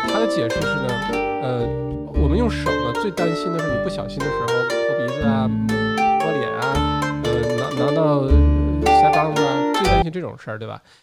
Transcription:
0.03 nylon-string guitar C4 E4 G4
0.08 mandolin D5
0.50 mandolin C5
0.55 upright bass G1, nylon-string guitar G3
0.61 mandolin A#4
0.89 mandolin A4
1.02 mandolin A4
1.08 nylon-string guitar D4 G4 A#4
1.13 mandolin G4
1.59 upright bass C2, nylon-string guitar D4 G4 A#4
1.91 upright bass D2
2.14 upright bass D2, nylon-string guitar D3
2.66 nylon-string guitar D4 F#4 A4, mandolin C5
2.95 mandolin A#4
3.17 nylon-string guitar D4 F#4 A4, mandolin E5
3.59 mandolin D5
3.68 upright bass G1, nylon-string guitar G3
4.19 nylon-string guitar F4 G4 A#4, mandolin C5
4.48 mandolin A#4
4.69 nylon-string guitar F4 G4 A#4, mandolin D5
5.08 mandolin C#5
5.21 upright bass A1, nylon-string guitar A3
5.69 nylon-string guitar G4 A4 C#5, mandolin A4
5.98 mandolin G4
6.20 nylon-string guitar G4 A4 C#5, mandolin C#5
6.62 mandolin A#4
6.72 upright bass D2, nylon-string guitar D3, mandolin A4
7.02 mandolin C5
7.23 nylon-string guitar D4 F4 A4, mandolin D5
7.33 mandolin D5
7.43 mandolin D5
7.50 mandolin D5
7.58 mandolin D5
7.64 mandolin D5
7.71 mandolin D5
7.75 nylon-string guitar D4 F4 A4, mandolin D5
7.88 mandolin D5
8.28 upright bass D2, nylon-string guitar D3
8.81 nylon-string guitar D4 F4 A4
8.86 mandolin D4 G4
9.13 mandolin A3 F4
9.32 nylon-string guitar D4 F4
9.36 mandolin D4 A#4
9.74 mandolin C4 A4
9.84 upright bass G1, nylon-string guitar G3, mandolin B3 G4

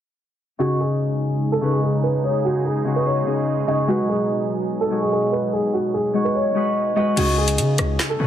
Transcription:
0.59 harp C#3 C#4 D#4 G#4, analog synth pad C#3 G#3 D#4 G#4, grand piano F#4
0.80 grand piano G#4
1.52 grand piano A4
1.61 harp C#3 C#4 D#4 B4
1.73 grand piano G#4
1.83 grand piano G#4
2.03 grand piano B4
2.24 grand piano C#5
2.45 grand piano F#4
2.65 grand piano G#4
2.85 harp C#3 C#4 D#4 F#4
2.96 grand piano B4
3.06 grand piano C#5
3.26 harp C#3 C#4 D#4 G#4
3.67 harp C#3 C#4 D#4 G#4, grand piano D#5
3.87 analog synth pad B2 F#3, harp G#3 D#4 F#4 B4, grand piano F#4
4.09 grand piano G#4
4.81 grand piano A4
4.90 harp G#3 D#4 F#4 G#4
5.02 grand piano G#4
5.12 grand piano G#4
5.32 grand piano B4
5.53 grand piano G#4
5.73 grand piano F#4
5.94 grand piano G#4
6.13 harp G#3 D#4 F#4 C#5
6.25 grand piano B4
6.35 grand piano C#5
6.54 harp G#3 D#4 F#4 B4
6.96 harp G#3 D#4 F#4 B4, grand piano D#5
7.16 808-style bass C#2, harp C#3 C#4 D#4 G#4, grand piano F#4, closed hi-hat, crash
7.38 grand piano G#4
7.48 closed hi-hat
7.58 808-style bass C#3, closed hi-hat
7.78 808-style bass C#2, cross-stick, closed hi-hat
7.99 snare, clap
8.10 grand piano A4
8.19 808-style bass G#2, harp C#3 C#4 D#4 B4

